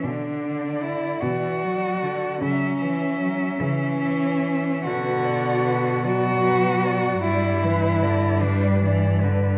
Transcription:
<<
  \new Staff \with { instrumentName = "Cello" } { \time 6/8 \key b \minor \tempo 4. = 50 r8 d''4. d''4 | e''8 e''4. e''4 | b'8 d''8 b'8 d''8 b'8 d''8 | d''8 b'8 d''8 b'8 d''8 b'8 | }
  \new Staff \with { instrumentName = "Cello" } { \time 6/8 \key b \minor d'4 e'8 fis'4. | cis'4. cis'4. | fis'4. fis'4. | e'4. d'8 r4 | }
  \new Staff \with { instrumentName = "Cello" } { \clef bass \time 6/8 \key b \minor d4. e8 fis8 d8 | fis8 e8 fis8 e4. | d4. fis4. | g8 e8 d8 g8 e8 d8 | }
  \new Staff \with { instrumentName = "Cello" } { \clef bass \time 6/8 \key b \minor b,4. b,4. | cis4. cis4. | b,2. | g,2. | }
>>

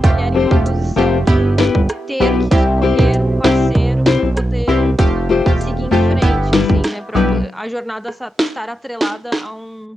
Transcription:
<<
  \new Staff \with { instrumentName = "Nylon-string guitar" } { \time 4/4 \key c \major \tempo 4 = 97 r8 <a c' g' c''>8 r8 <a c' g' c''>8 r8 <b e' g' b'>8 r8 <b e' g' b'>8 | r8 <c' e' g' c''>8 r8 <c' e' g' c''>8 r8 <c' e' g' c''>8 r8 <c' e' g' c''>8 | r8 <a f' g' c''>8 r8 <a f' g' c''>8 r8 <g d' e' b'>8 r8 <g d' e' b'>8 | r1 | }
  \new Staff \with { instrumentName = "Synth stab" } { \time 4/4 \key c \major <a f' g'>8. <a f' g'>8. <a f' g'>8 <b e' g'>4. <b e' g'>16 r16 | <c' e' g'>8. <c' e' g'>8. <c' e' g'>8 r4. <c' e' g'>16 r16 | <a f' g'>8. <a f' g'>8. <a f' g'>8 <b e' g'>4. <b e' g'>16 r16 | r1 | }
  \new Staff \with { instrumentName = "Analog synth bass" } { \clef bass \time 4/4 \key c \major f,,8. e,,8. f,,8 g,,8. g,,16 r8 b,,8 | c,8. b,,8. c,8 c,8. b,,8. c,8 | f,,8. e,,8. f,,8 g,,8. g,,16 r8 b,,8 | r1 | }
  \new DrumStaff \with { instrumentName = "Drums" } \drummode { \time 4/4 <hh bd>8. bd16 hh4 <hh bd>8 sn16 bd16 <hh ss>4 | <hh bd>8. bd16 hh8 sn8 <hh bd>8 sn8 <hh ss>4 | <hh bd>8. bd16 hh4 <hh bd>8 sn16 bd16 <hh ss sn>4 | r4 ss8 sn8 r8 sn8 <ss sn>4 | }
>>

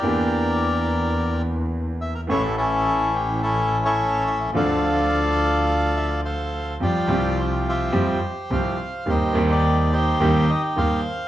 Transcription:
<<
  \new Staff \with { instrumentName = "Bandoneon" } { \time 4/4 \key d \minor \tempo 4 = 106 << { d''2~ d''8 r4 e''16 bes'16 | cis''8 a'4 g'8 a'8. cis''8. e''8 | d''2~ d''8 e''8 f''4 | \key c \mixolydian d''4 c''8 e''4 r8 f''4 |
c''8. d''8. c''4 ees''8 f''4 | } \\ { <g' bes'>2~ <g' bes'>8 r4. | <e' a'>8 <cis' e'>4. <cis' e'>8. <e' a'>4~ <e' a'>16 | <f' a'>2. <a' c''>4 | <f' g'>4. <g' c''>4. c''4 |
<ees' g'>8. g'8. <ees' g'>4. c''4 | } >> }
  \new Staff \with { instrumentName = "Grand piano" } { \clef bass \time 4/4 \key d \minor <e, e bes d' g'>1 | <a,, a, e a cis' a'>1 | <d, d f c' d' a'>1 | \key c \mixolydian <f, f g c' g'>8 <c, c f g c' g'>4. <f, f g c' g'>8 r8 <c, c f g c' g'>8 r8 |
<ees, ees g c' g'>8 <ees, ees g c' g'>4. <ees, ees g c' g'>8 r8 <ees, ees g c' g'>8 r8 | }
  \new Staff \with { instrumentName = "Double bass" } { \clef bass \time 4/4 \key d \minor e,1 | a,,1 | d,1 | \key c \mixolydian f,8 c,4. f,8 r8 c,8 r8 |
ees,8 ees,4. ees,8 r8 ees,8 r8 | }
>>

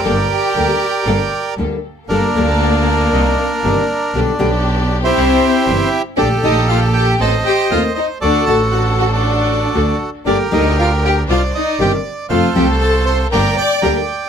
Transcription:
<<
  \new Staff \with { instrumentName = "Bandoneon" } { \time 4/4 \key g \minor \tempo 4 = 118 << { g''2. r4 | bes'1 | r4. r16 c''4.~ c''16 r8 | d''8 ees''8 f''8 g''8 a''8 g''8 f''8 ees''8 |
d''8 a''8 fis''8 fis''16 d''4.~ d''16 r8 | d''8 ees''8 f''8 g''8 f''8 ees''8 g''8 r8 | f''8 g''8 a''8 c'''8 bes''8 d'''8 bes''8 r8 | } \\ { <bes' d''>2. r4 | d'1~ | d'4.~ d'16 <e' g'>2 r16 | <g' a'>2 <c'' ees''>2 |
<fis' a'>4.~ <fis' a'>16 <fis' a'>2 r16 | <g' bes'>2 d''2 | <a' c''>2 <d'' g''>2 | } >> }
  \new Staff \with { instrumentName = "Violin section" } { \time 4/4 \key g \minor g'2. r4 | bes1 | r4. r16 c'4.~ c'16 r8 | d'8 ees'8 f'8 g'8 a'8 g'8 f'8 ees'8 |
d'8 a'8 fis'8 fis'16 d'4.~ d'16 r8 | d'8 ees'8 f'8 g'8 f'8 ees'8 g'8 r8 | f'8 g'8 a'8 c''8 bes'8 d''8 bes'8 r8 | }
  \new Staff \with { instrumentName = "String section" } { \time 4/4 \key g \minor <bes g' a'>8 r8 <bes g' a'>8 r8 <bes g' a'>8 r8 <bes g' a'>8 r8 | <bes g' a'>8 <bes g' a''>4. <c' d' ees'>8 r8 <c' d' ees'>8 r8 | <b d' g'>8 <b d' g'>4. <c' d' e'>8 r8 <c' d' e'>8 r8 | <bes g' a'>8 <bes g' a'>4. <c' ees' a'>8 r8 <c' ees' a'>8 r8 |
<d' fis' a'>8 <d' fis' a'>2~ <d' fis' a'>8 <d' fis' a'>8 r8 | <d' g' bes'>8 <d' g' bes'>4. <d' ees' c''>8 r8 <d' ees' c''>8 r8 | <c' f' a'>8 <c' f' a'>4. <bes d' g'>8 r8 <bes d' g'>8 r8 | }
  \new Staff \with { instrumentName = "Nylon-string guitar" } { \time 4/4 \key g \minor <d g bes d' a'>8 r8 <d g bes d' a'>8 r8 <d g bes d' a'>8 r8 <d g bes d' a'>8 r8 | <d g bes d' a'>8 <d g bes d' a'>8 r2 <c ees g d' g'>8 r8 | <b, d g b g'>8 <b, d g b g'>8 r2 <c e g d' e'>8 r8 | <d a d' g'>8 <d a d' g'>8 r2 <ees a c'>8 r8 |
<d a d' fis'>8 <d a d' fis'>8 r2 <d a d' fis'>8 r8 | <d g bes d' g'>8 <d g bes d' g'>8 r2 <c ees g d' g'>8 r8 | <c f a c' f'>8 <c f a c' f'>8 r2 <d g bes d' g'>8 r8 | }
  \new Staff \with { instrumentName = "Double bass" } { \clef bass \time 4/4 \key g \minor g,,8 r8 d,8 r8 g,,8 r8 d,8 r8 | g,,8 d,4. c,8 r8 g,,8 r8 | b,,8 b,,4. c,8 r8 g,,8 r8 | bes,,8 bes,,4. a,,8 r8 ees,8 r8 |
d,8 a,,2~ a,,8 d,8 r8 | g,,8 d,4. c,8 r8 g,,8 r8 | f,8 c,4. g,,8 r8 d,8 r8 | }
>>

